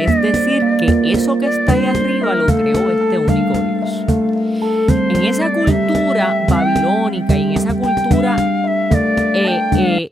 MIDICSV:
0, 0, Header, 1, 4, 480
1, 0, Start_track
1, 0, Tempo, 535714
1, 72, Time_signature, 6, 3, 24, 8
1, 8947, End_track
2, 0, Start_track
2, 0, Title_t, "Native American-style wooden flute"
2, 0, Program_c, 0, 77
2, 54, Note_on_c, 0, 74, 78
2, 1020, Note_off_c, 0, 74, 0
2, 1292, Note_on_c, 0, 74, 85
2, 1528, Note_on_c, 0, 72, 99
2, 1541, Note_off_c, 0, 74, 0
2, 2002, Note_on_c, 0, 70, 84
2, 2016, Note_off_c, 0, 72, 0
2, 2239, Note_on_c, 0, 69, 98
2, 2252, Note_off_c, 0, 70, 0
2, 2945, Note_on_c, 0, 77, 79
2, 2959, Note_off_c, 0, 69, 0
2, 3484, Note_off_c, 0, 77, 0
2, 4139, Note_on_c, 0, 69, 76
2, 4383, Note_on_c, 0, 72, 92
2, 4396, Note_off_c, 0, 69, 0
2, 4854, Note_on_c, 0, 74, 85
2, 4868, Note_off_c, 0, 72, 0
2, 5101, Note_on_c, 0, 76, 99
2, 5114, Note_off_c, 0, 74, 0
2, 5822, Note_off_c, 0, 76, 0
2, 5839, Note_on_c, 0, 79, 98
2, 6336, Note_off_c, 0, 79, 0
2, 7038, Note_on_c, 0, 79, 95
2, 7283, Note_on_c, 0, 77, 101
2, 7296, Note_off_c, 0, 79, 0
2, 7772, Note_on_c, 0, 76, 86
2, 7786, Note_off_c, 0, 77, 0
2, 8012, Note_on_c, 0, 74, 91
2, 8025, Note_off_c, 0, 76, 0
2, 8489, Note_on_c, 0, 79, 97
2, 8503, Note_off_c, 0, 74, 0
2, 8735, Note_on_c, 0, 77, 101
2, 8749, Note_off_c, 0, 79, 0
2, 8947, Note_off_c, 0, 77, 0
2, 8947, End_track
3, 0, Start_track
3, 0, Title_t, "Steel tongue drum"
3, 0, Program_c, 1, 114
3, 0, Note_on_c, 1, 69, 54
3, 73, Note_on_c, 1, 58, 83
3, 252, Note_off_c, 1, 58, 0
3, 313, Note_off_c, 1, 69, 0
3, 323, Note_on_c, 1, 72, 50
3, 550, Note_on_c, 1, 58, 68
3, 558, Note_on_c, 1, 77, 64
3, 730, Note_off_c, 1, 58, 0
3, 787, Note_on_c, 1, 58, 87
3, 794, Note_on_c, 1, 65, 73
3, 795, Note_on_c, 1, 70, 63
3, 1023, Note_off_c, 1, 72, 0
3, 1034, Note_on_c, 1, 72, 54
3, 1271, Note_off_c, 1, 65, 0
3, 1272, Note_off_c, 1, 77, 0
3, 1328, Note_off_c, 1, 58, 0
3, 1503, Note_on_c, 1, 62, 69
3, 1510, Note_off_c, 1, 70, 0
3, 1511, Note_on_c, 1, 55, 88
3, 1750, Note_off_c, 1, 72, 0
3, 1984, Note_off_c, 1, 62, 0
3, 1985, Note_on_c, 1, 76, 63
3, 2050, Note_off_c, 1, 55, 0
3, 2225, Note_on_c, 1, 69, 75
3, 2226, Note_on_c, 1, 77, 67
3, 2239, Note_on_c, 1, 57, 95
3, 2699, Note_on_c, 1, 81, 62
3, 2704, Note_off_c, 1, 69, 0
3, 2704, Note_off_c, 1, 76, 0
3, 2774, Note_off_c, 1, 57, 0
3, 2944, Note_on_c, 1, 62, 74
3, 2945, Note_off_c, 1, 77, 0
3, 2953, Note_on_c, 1, 55, 85
3, 3421, Note_off_c, 1, 81, 0
3, 3424, Note_off_c, 1, 62, 0
3, 3426, Note_on_c, 1, 76, 71
3, 3490, Note_off_c, 1, 55, 0
3, 3661, Note_on_c, 1, 77, 62
3, 3662, Note_on_c, 1, 69, 76
3, 3667, Note_on_c, 1, 57, 90
3, 4138, Note_on_c, 1, 81, 60
3, 4142, Note_off_c, 1, 69, 0
3, 4144, Note_off_c, 1, 76, 0
3, 4206, Note_off_c, 1, 57, 0
3, 4372, Note_on_c, 1, 60, 79
3, 4382, Note_off_c, 1, 77, 0
3, 4387, Note_on_c, 1, 55, 90
3, 4620, Note_off_c, 1, 81, 0
3, 4849, Note_on_c, 1, 74, 66
3, 4857, Note_off_c, 1, 60, 0
3, 4926, Note_off_c, 1, 55, 0
3, 5090, Note_on_c, 1, 76, 70
3, 5092, Note_on_c, 1, 67, 82
3, 5100, Note_on_c, 1, 55, 86
3, 5575, Note_on_c, 1, 79, 70
3, 5576, Note_off_c, 1, 74, 0
3, 5578, Note_off_c, 1, 67, 0
3, 5642, Note_off_c, 1, 55, 0
3, 5817, Note_off_c, 1, 76, 0
3, 5818, Note_on_c, 1, 60, 74
3, 5821, Note_on_c, 1, 55, 87
3, 6300, Note_off_c, 1, 79, 0
3, 6301, Note_off_c, 1, 60, 0
3, 6363, Note_off_c, 1, 55, 0
3, 6537, Note_on_c, 1, 67, 75
3, 6539, Note_on_c, 1, 76, 66
3, 6543, Note_on_c, 1, 55, 87
3, 7013, Note_on_c, 1, 79, 58
3, 7021, Note_off_c, 1, 67, 0
3, 7086, Note_off_c, 1, 55, 0
3, 7258, Note_on_c, 1, 55, 92
3, 7263, Note_off_c, 1, 76, 0
3, 7263, Note_on_c, 1, 62, 83
3, 7500, Note_off_c, 1, 79, 0
3, 7742, Note_on_c, 1, 76, 70
3, 7745, Note_off_c, 1, 62, 0
3, 7803, Note_off_c, 1, 55, 0
3, 7979, Note_on_c, 1, 77, 66
3, 7980, Note_on_c, 1, 69, 75
3, 7981, Note_on_c, 1, 57, 94
3, 8463, Note_on_c, 1, 81, 63
3, 8465, Note_off_c, 1, 69, 0
3, 8467, Note_off_c, 1, 76, 0
3, 8527, Note_off_c, 1, 57, 0
3, 8706, Note_off_c, 1, 77, 0
3, 8707, Note_on_c, 1, 62, 78
3, 8708, Note_on_c, 1, 55, 91
3, 8947, Note_off_c, 1, 55, 0
3, 8947, Note_off_c, 1, 62, 0
3, 8947, Note_off_c, 1, 81, 0
3, 8947, End_track
4, 0, Start_track
4, 0, Title_t, "Cajon"
4, 66, Note_on_c, 9, 36, 52
4, 66, Note_on_c, 9, 38, 19
4, 156, Note_off_c, 9, 36, 0
4, 156, Note_off_c, 9, 38, 0
4, 190, Note_on_c, 9, 38, 17
4, 279, Note_off_c, 9, 38, 0
4, 304, Note_on_c, 9, 38, 46
4, 393, Note_off_c, 9, 38, 0
4, 424, Note_on_c, 9, 38, 16
4, 514, Note_off_c, 9, 38, 0
4, 662, Note_on_c, 9, 38, 17
4, 752, Note_off_c, 9, 38, 0
4, 787, Note_on_c, 9, 36, 58
4, 787, Note_on_c, 9, 38, 17
4, 877, Note_off_c, 9, 36, 0
4, 877, Note_off_c, 9, 38, 0
4, 1024, Note_on_c, 9, 38, 51
4, 1113, Note_off_c, 9, 38, 0
4, 1387, Note_on_c, 9, 38, 17
4, 1477, Note_off_c, 9, 38, 0
4, 1508, Note_on_c, 9, 36, 58
4, 1597, Note_off_c, 9, 36, 0
4, 1745, Note_on_c, 9, 38, 51
4, 1834, Note_off_c, 9, 38, 0
4, 2223, Note_on_c, 9, 36, 59
4, 2312, Note_off_c, 9, 36, 0
4, 2460, Note_on_c, 9, 38, 51
4, 2549, Note_off_c, 9, 38, 0
4, 2936, Note_on_c, 9, 36, 47
4, 3026, Note_off_c, 9, 36, 0
4, 3175, Note_on_c, 9, 38, 44
4, 3264, Note_off_c, 9, 38, 0
4, 3658, Note_on_c, 9, 36, 50
4, 3748, Note_off_c, 9, 36, 0
4, 4376, Note_on_c, 9, 36, 55
4, 4466, Note_off_c, 9, 36, 0
4, 4612, Note_on_c, 9, 38, 45
4, 4702, Note_off_c, 9, 38, 0
4, 5082, Note_on_c, 9, 36, 54
4, 5172, Note_off_c, 9, 36, 0
4, 5212, Note_on_c, 9, 38, 16
4, 5301, Note_off_c, 9, 38, 0
4, 5329, Note_on_c, 9, 38, 51
4, 5418, Note_off_c, 9, 38, 0
4, 5809, Note_on_c, 9, 36, 57
4, 5898, Note_off_c, 9, 36, 0
4, 6054, Note_on_c, 9, 38, 49
4, 6143, Note_off_c, 9, 38, 0
4, 6409, Note_on_c, 9, 38, 17
4, 6499, Note_off_c, 9, 38, 0
4, 6532, Note_on_c, 9, 36, 57
4, 6622, Note_off_c, 9, 36, 0
4, 6776, Note_on_c, 9, 38, 59
4, 6865, Note_off_c, 9, 38, 0
4, 6893, Note_on_c, 9, 36, 34
4, 6983, Note_off_c, 9, 36, 0
4, 7020, Note_on_c, 9, 38, 39
4, 7109, Note_off_c, 9, 38, 0
4, 7141, Note_on_c, 9, 38, 43
4, 7231, Note_off_c, 9, 38, 0
4, 7265, Note_on_c, 9, 36, 59
4, 7355, Note_off_c, 9, 36, 0
4, 7506, Note_on_c, 9, 38, 55
4, 7596, Note_off_c, 9, 38, 0
4, 7987, Note_on_c, 9, 36, 56
4, 8076, Note_off_c, 9, 36, 0
4, 8220, Note_on_c, 9, 38, 51
4, 8310, Note_off_c, 9, 38, 0
4, 8710, Note_on_c, 9, 36, 46
4, 8799, Note_off_c, 9, 36, 0
4, 8947, End_track
0, 0, End_of_file